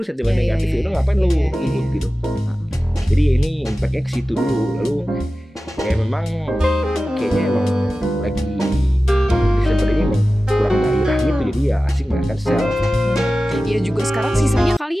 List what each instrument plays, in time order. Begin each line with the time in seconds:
0.22 upright bass G#1, open hi-hat
0.59 closed hi-hat
0.81 upright bass D#2
0.94 upright bass C2, open hi-hat
1.30 cross-stick, closed hi-hat
1.52 grand piano G#3 C4 E4 A#4, muted upright bass stroke, open hi-hat
1.65 upright bass C2, open hi-hat
2.00 upright bass A#1, closed hi-hat
2.23 grand piano G#3 C4 E4 A#4, open hi-hat
2.36 upright bass G#1, open hi-hat
2.71 upright bass E1, cross-stick, closed hi-hat
2.95 snare, open hi-hat
3.07 upright bass F1, open hi-hat
3.42 upright bass C2, closed hi-hat
3.65 snare, open hi-hat
3.77 upright bass C2, open hi-hat
4.13 cross-stick, closed hi-hat
4.36 grand piano G#3 C#4 F4 A#4, muted upright bass stroke, open hi-hat
4.48 upright bass A#1, open hi-hat
4.85 closed hi-hat
5.07 grand piano G3 C#4 F4 C5
5.19 upright bass D#2, open hi-hat
5.55 snare
5.67 snare
5.77 grand piano G#3 D#4 G4 A#4, muted upright bass stroke, snare
5.90 upright bass G#1, kick, ride
6.26 closed hi-hat
6.47 grand piano G#3 D#4 G4 C5
6.59 upright bass D#2, tenor saxophone D#4, open hi-hat
6.64 alto saxophone C5
6.83 tenor saxophone C4, alto saxophone G#4
6.95 tenor saxophone G3, alto saxophone D#4, cross-stick, closed hi-hat
7.06 tenor saxophone D#3, alto saxophone C4
7.18 tenor saxophone D3, alto saxophone B3, open hi-hat
7.30 upright bass G2, grand piano G3 D4 F4 B4, open hi-hat
7.66 closed hi-hat
7.88 upright bass F2, open hi-hat
8.01 upright bass D2, grand piano G3 D4 F4 B4, open hi-hat
8.35 upright bass D2, cross-stick, closed hi-hat
8.59 grand piano G3 C4 D#4 A#4, snare, open hi-hat
8.72 upright bass C2, open hi-hat
9.07 tenor saxophone A#3, alto saxophone G4, closed hi-hat
9.28 upright bass A#1, grand piano G3 C4 D#4 A#4, tenor saxophone A#3, alto saxophone F4, kick, ride
9.41 upright bass G1
9.64 tenor saxophone G3, alto saxophone D#4
9.78 cross-stick, closed hi-hat
10.00 grand piano F#3 C4 D#4 G#4
10.12 upright bass G#1, open hi-hat
10.47 tenor saxophone C4, alto saxophone G#4, closed hi-hat
10.69 grand piano F#3 C4 D#4 G#4, tenor saxophone C4, alto saxophone F#4
10.83 upright bass C2, open hi-hat
11.05 tenor saxophone F#3, alto saxophone D#4
11.19 cross-stick, closed hi-hat
11.40 upright bass G#2
11.52 upright bass C#2, open hi-hat
11.89 snare, closed hi-hat
11.99 upright bass F2
12.10 upright bass D2, grand piano F3 C4 C#4 G#4, kick
12.21 upright bass G#1, open hi-hat
12.46 grand piano F3 C4 C#4 D#4, tenor saxophone C4, alto saxophone G#4
12.58 tenor saxophone F4, alto saxophone C5, cross-stick, closed hi-hat
12.70 snare
12.79 upright bass G#1, snare
12.92 upright bass A#1, open hi-hat
13.15 tenor saxophone C#4, alto saxophone A#4, snare, ride
13.51 grand piano D#3 A3 C#4 G4, open hi-hat
13.63 upright bass A1, open hi-hat
13.87 tenor saxophone G3, alto saxophone E4
13.99 tenor saxophone C#4, alto saxophone G4, cross-stick, closed hi-hat
14.22 open hi-hat
14.33 upright bass G#1, grand piano D#3 G#3 C4 G4, open hi-hat
14.56 tenor saxophone G#3, alto saxophone F4, kick
14.70 closed hi-hat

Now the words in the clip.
sentimen Iya, iya, negatif iya, itu ngapain lu iya, iya, ikut iya. gitu Heeh. jadi ya ini impactnya ke situ dulu lalu Mhm. ya memang kayaknya emang lagi Desember ini emang kurang gairah gitu jadi ya asing banyak kan sell Mhm. Ya juga sekarang sisanya kali